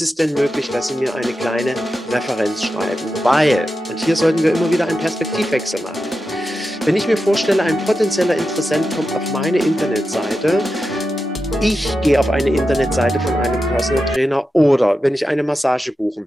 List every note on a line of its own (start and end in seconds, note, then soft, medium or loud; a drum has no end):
0.19 5.56 A3 medium
0.19 5.56 G#4 medium
0.19 5.56 E5 medium
0.19 5.56 F#5 medium
0.19 closed hi-hat medium
0.27 closed hi-hat soft
0.35 0.47 A3 medium
0.35 0.48 F#4 medium
0.35 0.48 G#4 medium
0.35 0.49 E5 medium
0.35 snare soft
0.35 closed hi-hat medium
0.45 snare soft
0.45 closed hi-hat soft
0.54 snare loud
0.54 closed hi-hat medium
0.63 snare soft
0.69 1.38 A3 medium
0.69 1.39 F#4 medium
0.69 1.40 G#4 medium
0.69 closed hi-hat medium
0.74 1.40 F#5 medium
0.89 closed hi-hat medium
0.98 closed hi-hat soft
1.06 closed hi-hat medium
1.22 snare loud
1.22 closed hi-hat medium
1.40 1.73 A3 medium
1.40 1.74 F#4 medium
1.40 1.74 G#4 medium
1.40 1.75 C#5 medium
1.40 snare soft
1.40 closed hi-hat medium
1.59 closed hi-hat medium
1.68 closed hi-hat soft
1.75 1.87 A3 medium
1.75 1.87 F#4 medium
1.75 1.88 G#4 medium
1.75 1.88 E5 medium
1.75 snare medium
1.75 closed hi-hat medium
1.85 snare soft
1.85 closed hi-hat soft
1.93 snare loud
1.93 closed hi-hat medium
2.08 2.77 A3 medium
2.08 2.78 F#4 medium
2.08 2.79 G#4 medium
2.08 closed hi-hat medium
2.14 2.80 F#5 medium
2.20 snare soft
2.28 closed hi-hat medium
2.37 closed hi-hat soft
2.45 closed hi-hat medium
2.45 open hi-hat medium
2.63 snare loud
2.63 closed hi-hat medium
2.72 closed hi-hat soft
2.79 3.13 A3 medium
2.79 3.13 F#4 medium
2.79 3.14 G#4 medium
2.79 3.14 C#5 medium
2.79 snare medium
2.79 closed hi-hat medium
2.89 snare soft
2.98 closed hi-hat medium
3.07 closed hi-hat soft
3.14 3.26 A3 medium
3.14 3.27 F#4 medium
3.14 3.27 G#4 medium
3.14 3.28 E5 medium
3.14 snare soft
3.14 closed hi-hat medium
3.25 snare soft
3.25 closed hi-hat soft
3.32 snare loud
3.32 closed hi-hat medium
3.41 snare medium
3.48 4.17 A3 medium
3.48 4.18 F#4 medium
3.48 4.19 G#4 medium
3.48 closed hi-hat medium
3.53 4.19 F#5 medium
3.67 closed hi-hat medium
3.77 closed hi-hat soft
3.85 closed hi-hat medium
4.02 snare loud
4.02 closed hi-hat medium
4.19 4.52 A3 medium
4.19 4.53 F#4 medium
4.19 4.53 G#4 medium
4.19 4.54 C#5 medium
4.19 snare soft
4.19 closed hi-hat medium
4.37 closed hi-hat medium
4.46 closed hi-hat soft
4.53 4.66 A3 medium
4.53 4.66 F#4 medium
4.53 4.67 G#4 medium
4.53 4.67 E5 medium
4.53 snare medium
4.53 closed hi-hat medium
4.64 snare soft
4.64 closed hi-hat soft
4.72 snare loud
4.72 closed hi-hat medium
4.87 5.31 A3 medium
4.87 5.32 F#4 medium
4.87 5.32 G#4 medium
4.87 closed hi-hat medium
4.93 5.33 F#5 medium
5.00 snare soft
5.07 closed hi-hat medium
5.16 closed hi-hat soft
5.24 closed hi-hat medium
5.24 open hi-hat medium
5.32 5.58 A3 medium
5.32 5.58 F#4 medium
5.32 5.59 G#4 medium
5.32 5.59 C#5 medium
5.42 snare loud
5.42 closed hi-hat medium
5.51 closed hi-hat soft
5.59 11.31 G3 medium
5.59 11.31 E4 medium
5.59 11.31 D5 medium
5.59 11.31 F#5 medium
5.59 closed hi-hat medium
5.77 closed hi-hat medium
5.86 closed hi-hat soft
5.93 6.05 D4 medium
5.93 6.06 F#4 medium
5.93 6.06 G4 medium
5.93 6.07 E5 medium
5.93 snare soft
5.93 closed hi-hat medium
6.04 snare soft
6.04 closed hi-hat soft
6.12 snare loud
6.12 closed hi-hat medium
6.21 snare soft
6.26 6.96 D4 medium
6.26 6.97 F#4 medium
6.26 6.98 G4 medium
6.26 closed hi-hat medium
6.32 6.98 F#5 medium
6.46 closed hi-hat medium
6.56 closed hi-hat soft
6.64 closed hi-hat medium
6.81 snare loud
6.81 closed hi-hat medium
6.98 7.31 D4 medium
6.98 7.32 F#4 medium
6.98 7.32 G4 medium
6.98 7.33 D5 medium
6.98 snare soft
6.98 closed hi-hat medium
7.17 closed hi-hat medium
7.26 closed hi-hat soft
7.33 7.45 D4 medium
7.33 7.45 F#4 medium
7.33 7.46 G4 medium
7.33 7.46 E5 medium
7.33 snare medium
7.33 closed hi-hat medium
7.43 snare medium
7.43 closed hi-hat soft
7.51 snare loud
7.51 closed hi-hat medium
7.66 8.35 D4 medium
7.66 8.36 F#4 medium
7.66 8.37 G4 medium
7.66 closed hi-hat medium
7.72 8.38 F#5 medium
7.78 snare soft
7.86 closed hi-hat medium
7.95 closed hi-hat soft
8.03 closed hi-hat medium
8.03 open hi-hat medium
8.21 snare loud
8.21 closed hi-hat medium
8.30 closed hi-hat soft
8.37 8.71 D4 medium
8.37 8.71 F#4 medium
8.37 8.72 G4 medium
8.37 8.72 D5 medium
8.37 snare medium
8.37 closed hi-hat medium
8.48 snare soft
8.55 closed hi-hat medium
8.65 closed hi-hat soft
8.72 8.84 D4 medium
8.72 8.85 F#4 medium
8.72 8.85 G4 medium
8.72 8.86 E5 medium
8.72 snare soft
8.72 closed hi-hat medium
8.83 snare soft
8.83 closed hi-hat soft
8.90 snare loud
8.90 closed hi-hat medium
9.00 snare medium
9.06 9.75 D4 medium
9.06 9.76 F#4 medium
9.06 9.77 G4 medium
9.06 closed hi-hat medium
9.11 9.78 F#5 medium
9.26 closed hi-hat medium
9.35 closed hi-hat soft
9.43 closed hi-hat medium
9.60 snare loud
9.60 closed hi-hat medium
9.77 10.10 D4 medium
9.77 10.11 F#4 medium
9.77 10.11 G4 medium
9.77 10.12 D5 medium
9.77 snare soft
9.77 closed hi-hat medium
9.96 closed hi-hat medium
10.05 closed hi-hat soft
10.12 10.24 D4 medium
10.12 10.24 F#4 medium
10.12 10.25 G4 medium
10.12 10.25 E5 medium
10.12 snare medium
10.12 closed hi-hat medium
10.22 snare soft
10.22 closed hi-hat soft
10.31 snare loud
10.31 closed hi-hat medium
10.45 10.88 D4 medium
10.45 10.90 F#4 medium
10.45 10.91 G4 medium
10.45 closed hi-hat medium
10.51 10.92 F#5 medium
10.58 snare soft
10.65 snare medium
10.65 closed hi-hat medium
10.74 snare medium
10.74 closed hi-hat medium
10.74 closed hi-hat soft
10.82 snare loud
10.82 closed hi-hat medium
10.89 11.33 D4 medium
10.89 11.34 F#4 medium
10.89 11.35 G4 medium
10.89 snare soft
10.95 11.36 D5 medium
11.00 closed hi-hat medium
11.09 closed hi-hat soft
11.18 closed hi-hat medium
11.35 11.86 F#1 loud
11.35 14.16 E3 medium
11.35 14.16 A3 medium
11.35 14.16 G#4 medium
11.35 kick loud
11.35 closed hi-hat medium
11.35 riser medium
11.44 closed hi-hat soft
11.51 11.63 A3 medium
11.51 11.64 F#4 medium
11.51 11.64 G#4 medium
11.51 11.65 E5 medium
11.51 closed hi-hat medium
11.62 closed hi-hat soft
11.70 kick medium
11.70 closed hi-hat medium
11.85 12.73 C#2 medium
11.85 12.54 A3 medium
11.85 12.55 F#4 medium
11.85 12.56 G#4 medium
11.85 12.60 C#5 medium
11.85 closed hi-hat medium
11.90 12.57 F#5 medium
12.05 kick medium
12.05 closed hi-hat medium
12.14 closed hi-hat soft
12.22 closed hi-hat medium
12.40 kick medium
12.40 closed hi-hat medium
12.56 12.89 A3 medium
12.56 12.90 F#4 medium
12.56 12.90 G#4 medium
12.56 12.91 C#5 medium
12.56 12.75 E5 loud
12.56 closed hi-hat medium
12.75 12.94 F#1 medium
12.75 13.26 F#5 loud
12.75 kick medium
12.75 closed hi-hat medium
12.84 closed hi-hat soft
12.91 13.26 F#2 medium
12.91 13.03 A3 medium
12.91 13.03 F#4 medium
12.91 13.04 G#4 medium
12.91 13.04 E5 medium
12.91 closed hi-hat medium
13.01 closed hi-hat soft
13.10 kick medium
13.10 closed hi-hat medium
13.24 14.13 C#2 medium
13.24 13.93 A3 medium
13.24 13.94 F#4 medium
13.24 13.95 G#4 medium
13.24 13.43 F#5 loud
13.24 closed hi-hat medium
13.30 13.96 F#5 medium
13.44 13.93 E5 loud
13.44 kick medium
13.44 closed hi-hat medium
13.54 closed hi-hat soft
13.62 closed hi-hat medium
13.79 kick medium
13.79 closed hi-hat medium
13.95 14.16 A3 medium
13.95 14.16 F#4 medium
13.95 14.16 G#4 medium
13.95 14.16 C#5 medium
13.95 14.04 E5 medium
13.95 closed hi-hat medium